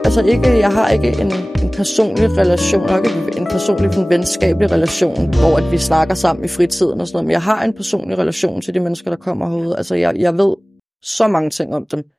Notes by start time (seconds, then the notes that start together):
Already playing: D4 D#4 G4 A#4 C5 D#5 G5
0.04 A#3 C4 D#4, muted fingered electric bass stroke, kick, closed hi-hat
0.31 A#1, closed hi-hat
0.43 G4 D5, kick, closed hi-hat
0.71 closed hi-hat
0.75 muted fingered electric bass stroke
0.88 D2, closed hi-hat
1.14 cross-stick, closed hi-hat
1.30 cross-stick, closed hi-hat
1.55 kick, closed hi-hat
1.73 closed hi-hat
2.00 closed hi-hat
2.15 E2 D4 B4, closed hi-hat
2.44 closed hi-hat
2.58 F#3 G#3 D4 E4 C#5, closed hi-hat
2.85 F#4 D5, closed hi-hat
2.89 muted fingered electric bass stroke, cross-stick
3.05 cross-stick, closed hi-hat
3.33 closed hi-hat
3.46 E5
3.50 G#4, muted fingered electric bass stroke, closed hi-hat
3.78 F#2, closed hi-hat
3.92 closed hi-hat
4.22 muted fingered electric bass stroke, closed hi-hat
4.41 E2, closed hi-hat
4.68 cross-stick, closed hi-hat
4.86 muted fingered electric bass stroke, cross-stick, closed hi-hat
5.16 D2, closed hi-hat
5.27 G3 C4
5.33 C2 F4 A#4, kick, crash
5.39 D5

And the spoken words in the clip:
Altså ikke, jeg har ikke en, en personlig relation, jeg har ikke en personlig en venskabelig relation, hvor at vi snakker sammen i fritiden og sådan noget, men jeg har en personlig relation til de mennesker, der kommer herude. Altså jeg, jeg ved så mange ting om dem.